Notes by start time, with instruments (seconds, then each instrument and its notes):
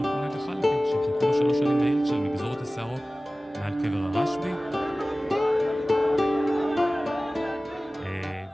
Already playing: twelve-string acoustic guitar D3 C4 G4
0.04 twelve-string acoustic guitar D4, nylon-string guitar G4
0.33 twelve-string acoustic guitar G4
0.62 twelve-string acoustic guitar D4, nylon-string guitar A4
0.91 twelve-string acoustic guitar C4
1.20 twelve-string acoustic guitar D3, nylon-string guitar A4
1.50 twelve-string acoustic guitar D4
1.65 nylon-string guitar G4
1.79 twelve-string acoustic guitar G4
2.09 twelve-string acoustic guitar C4, nylon-string guitar A4
2.38 twelve-string acoustic guitar D4, nylon-string guitar G4
2.67 twelve-string acoustic guitar G4
2.96 twelve-string acoustic guitar D4
3.26 twelve-string acoustic guitar C4
3.55 twelve-string acoustic guitar D3
3.84 twelve-string acoustic guitar E4
4.13 nylon-string guitar F4, twelve-string acoustic guitar A4
4.42 twelve-string acoustic guitar D4
4.72 twelve-string acoustic guitar E4, nylon-string guitar G4
5.00 twelve-string acoustic guitar A4
5.30 twelve-string acoustic guitar E4, nylon-string guitar A4
5.60 twelve-string acoustic guitar D4
5.89 twelve-string acoustic guitar D3, nylon-string guitar A4
6.17 twelve-string acoustic guitar E4, nylon-string guitar G4
6.47 twelve-string acoustic guitar A4
6.77 twelve-string acoustic guitar D4, nylon-string guitar F4
7.06 nylon-string guitar D4, twelve-string acoustic guitar E4
7.35 nylon-string guitar E4, twelve-string acoustic guitar A4
7.65 twelve-string acoustic guitar E4
7.94 twelve-string acoustic guitar D3
8.23 twelve-string acoustic guitar D3